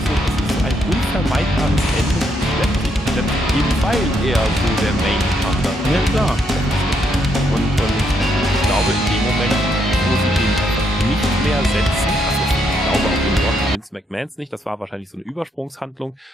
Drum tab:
CC |----------------|x---------------|----------------|----------------|
RD |b---b-----------|--x-x-x-x-x-x-x-|x-x-x-x-x-x-x-x-|x-x-x-x-x-x-x-x-|
SD |----o------o--o-|----o-------o---|----o-------o---|----o-------o---|
T2 |------------o---|----------------|----------------|----------------|
FT |---------------o|----------------|----------------|----------------|
BD |oooooooooo--o---|oooo----oooo----|oooo----oooo----|oooo----oooo----|

CC |----------------|x-x-x-x-x-x-x-x-|x-x-x-x-x-x-x-x-|x-x-x-x-x-x-x-x-|
RD |x-x-x-x-x-x-----|----------------|----------------|----------------|
SD |----o-------o-oo|--------o-------|--------o-------|--------o-------|
T2 |----------------|----------------|----------------|----------------|
FT |----------------|----------------|----------------|----------------|
BD |oooo----oooo----|o---o-------o---|o-o---o-----o-o-|----o-------o---|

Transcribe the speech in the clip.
so, es ist so ein unvermeidbares Ende und es schleppt sich und schleppt sich eben, weil er so der Main-Kader da Ja, oben klar. drauf ist, ne? Und, und ich glaube, in dem Moment, wo sie den einfach nicht mehr setzen, also deswegen, ich glaube auch den Worten Vince McMahons nicht, das war wahrscheinlich so eine Übersprungshandlung